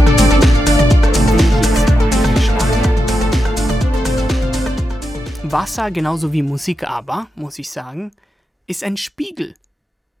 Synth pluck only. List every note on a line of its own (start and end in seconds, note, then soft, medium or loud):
0.07 0.15 A4 loud
0.18 0.22 C4 loud
0.31 0.39 A4 medium
0.43 0.46 D5 medium
0.55 0.61 F5 medium
0.67 0.73 D4 medium
0.79 0.85 D5 loud
0.91 0.94 F4 medium
1.03 1.09 A4 medium
1.15 1.19 C4 medium
1.28 1.36 A4 medium
1.39 1.43 A4 medium
1.52 1.57 F5 medium
1.63 1.69 D4 medium
1.76 1.82 D5 loud
1.88 1.97 D4 medium
2.00 2.09 A4 loud
2.12 2.15 C4 loud
2.24 2.33 A4 medium
2.36 2.40 D5 medium
2.48 2.54 F5 medium
2.60 2.66 D4 medium
2.73 2.78 D5 loud
2.84 2.88 F4 medium
2.97 3.03 A4 medium
3.09 3.12 C4 medium
3.21 3.30 A4 medium
3.33 3.36 A4 medium
3.45 3.51 F5 medium
3.57 3.63 D4 medium
3.69 3.75 D5 loud
3.81 3.90 D4 medium
3.94 4.02 A4 loud
4.05 4.09 C4 loud
4.18 4.26 A4 medium
4.30 4.33 D5 medium
4.42 4.48 F5 medium
4.54 4.60 D4 medium
4.66 4.72 D5 loud
4.78 4.82 F4 medium
4.90 4.96 A4 medium
5.02 5.06 C4 medium
5.15 5.23 A4 medium
5.26 5.30 A4 medium
5.39 5.44 F5 medium
5.51 5.57 D4 medium
5.63 5.69 D5 loud
5.75 5.84 D4 medium
5.87 5.96 A4 loud
5.99 6.03 C4 loud
6.12 6.20 A4 medium
6.23 6.27 D5 medium
6.36 6.41 F5 medium
6.47 6.53 D4 medium
6.60 6.66 D5 loud
6.72 6.75 F4 medium
6.84 6.90 A4 medium
6.96 7.05 D4 medium
7.08 7.14 D4 medium
7.20 7.29 D5 medium
7.32 7.38 D5 medium
7.44 7.53 D5 medium
7.57 7.65 D5 medium